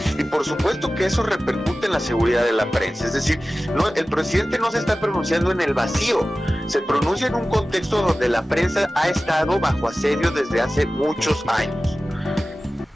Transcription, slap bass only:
\new Staff \with { instrumentName = "Slap bass" } { \clef bass \time 4/4 \key e \phrygian \tempo 4 = 112 d,8 r16 d16 r16 d16 c,4 c,8 c16 r16 a,,16 gis,,16 | a,,8 r16 a,16 r16 a,16 e,,4 g,,8 r8 cis,8 | d,8 r16 d16 r16 d16 c,4 c,8 c16 r16 a,,16 gis,,16 | a,,8 r16 a,16 r16 a,16 e,,4 g,,16 g,,16 r16 a,,16 b,,16 cis,16 |
d,8 r16 d16 r16 d16 c,4 c,8 c16 r16 a,,16 gis,,16 | a,,8 r16 a,16 r16 a,16 e,,4 g,,8 r8 cis,8 | }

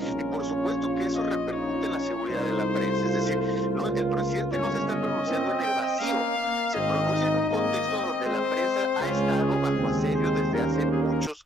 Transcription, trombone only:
\new Staff \with { instrumentName = "Trombone" } { \time 3/4 \key aes \major \tempo 4 = 80 des'4 f'4 ees'8 des'8 | ees'8 r8 f'4 f'4 | des'4 c'4 bes8 bes8 | c'8 ees'8 bes8 c'4. |
des'8 r8 c'8 aes8 bes4 | }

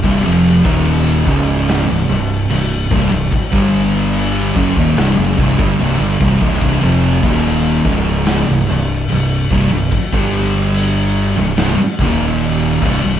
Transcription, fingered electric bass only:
\new Staff \with { instrumentName = "Fingered electric bass" } { \clef bass \time 4/4 \key c \phrygian \tempo 4 = 73 c,,16 f,,8 ees,,8. des,,8. c,,16 c,,8 c,,8 c,,16 c,,16 | r16 g,,4~ g,,16 fis,,16 ees,,16 c,,16 fis,,16 c,,16 g,,16 c,,16 g,,16 c,,16 des,,16 | c,,16 f,,8 ees,,8. des,,8. c,,16 c,,8 c,,8 c,,16 c,,16 | r16 g,,4. c,,16 c,,16 r16 ees,,4 c,,16 c,,16 | }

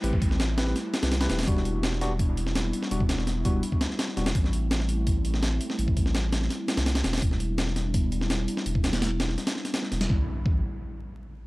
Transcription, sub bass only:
\new Staff \with { instrumentName = "Sub bass" } { \clef bass \time 4/4 \key a \minor \tempo 4 = 167 a,,2 r8. c,8. e,,8 | e,,2.~ e,,8 r8 | e,,2 r4. e,,8 | a,,2.~ a,,8 r8 |
a,,2 r8. c,8. e,,8 | e,,2.~ e,,8 r8 | e,,2 r4. e,,8 | a,,16 r8. a,,8 r2 r8 | }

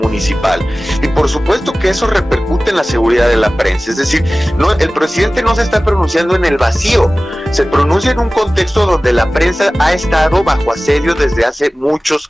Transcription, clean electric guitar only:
\new Staff \with { instrumentName = "Clean electric guitar" } { \time 4/4 \key a \minor \tempo 4 = 105 c''16 r16 b'16 r16 c''16 r16 b'16 c''16 r8 a'16 r16 b'8 r8 | c''16 r16 b'16 r16 c''16 r16 b'16 c''16 b'16 r16 a'16 r16 b'16 r16 a'16 r16 | d''16 r16 c''16 r16 d''16 r16 c''16 d''16 r8 a'16 r16 c''8 r8 | d''16 r16 b'16 r16 g'16 r16 a'16 g'16 b'16 r16 g'16 r16 a'16 r16 b'16 r16 |
c''16 r16 b'16 r16 c''16 r16 b'16 c''16 r8 a'16 r16 b'8 r8 | }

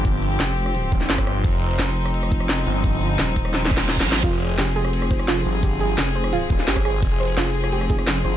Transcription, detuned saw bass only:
\new Staff \with { instrumentName = "Detuned saw bass" } { \clef bass \time 4/4 \key f \minor \tempo 4 = 172 g,,4 r4. ees,,8 g,,4 | f,,4 r2 r8 g,,8~ | g,,4 r2. | f,,4 r2 r8 g,,8~ |
g,,4 r4. ees,,8 g,,4 | f,,4 r2 r8 g,,8 | }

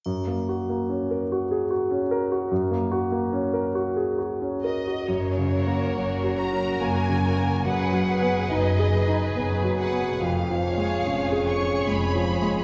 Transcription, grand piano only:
\new Staff \with { instrumentName = "Grand piano" } { \time 3/4 \key fis \major \tempo 4 = 71 fis,16 ais16 fis'16 ais16 cis'16 ais'16 fis'16 gis'16 fis'16 cis'16 ais'16 fis'16 | fis,16 ais16 fis'16 ais16 cis'16 ais'16 fis'16 gis'16 fis'16 cis'16 ais'16 fis'16 | \tuplet 3/2 { fis,8 cis8 ais8 cis'8 fis'8 cis'8 ais8 cis8 ais8 } | \tuplet 3/2 { fis,8 fis8 b8 dis'8 gis'8 dis'8 b8 fis8 b8 } |
\tuplet 3/2 { eis,8 eis8 gis8 cis'8 gis'8 cis'8 gis8 eis8 gis8 } | }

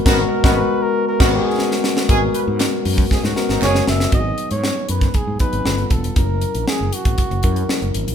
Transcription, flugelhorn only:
\new Staff \with { instrumentName = "Flugelhorn" } { \time 4/4 \key gis \minor \tempo 4 = 118 ais'8. b'8. ais'8 ais'8 gis'4 r8 | r2. cis''8 e''8 | dis''8. cis''8. b'8 gis'8 b'4 a'8 | ais'4 gis'8 fis'2 r8 | }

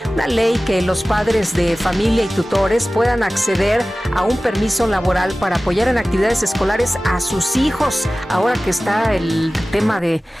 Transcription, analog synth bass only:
\new Staff \with { instrumentName = "Analog synth bass" } { \clef bass \time 4/4 \key g \minor \tempo 4 = 120 ees,8 ees,,8 ees,8 ees,,8 ees,8 ees,,8 ees,8 ees,,8 | g,,8 g,8 g,,8 g,8 g,,8 g,8 g,,8 g,8 | d,8 d,,8 d,8 d,,8 d,8 d,,8 d,8 d,,8 | f,8 f,,8 f,8 f,,8 f,8 f,,8 f,8 f,,8 |
a,,8 a,8 a,,8 a,8 a,,8 a,8 a,,8 a,8 | }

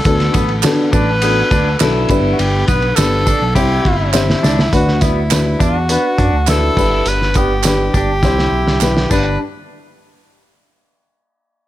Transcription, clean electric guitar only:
\new Staff \with { instrumentName = "Clean electric guitar" } { \time 4/4 \key d \mixolydian \tempo 4 = 103 r8 b8 r8 d'8 b8 d'8 e'4 | r8 b8 r8 d'8 e'4 r8 d'8 | r8 b8 r8 d'8 b8 d'8 e'4 | r8 b8 r8 d'8 e'4 r8 d'8 |
r1 | }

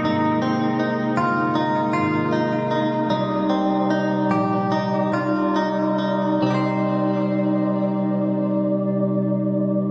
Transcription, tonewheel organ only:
\new Staff \with { instrumentName = "Tonewheel organ" } { \time 4/4 \key c \minor \tempo 4 = 72 << { <aes bes>1 | <g d''>1 | <c g ees' d''>1 | } \\ { <c ees'>1~ | <c ees'>1 | r1 | } >> }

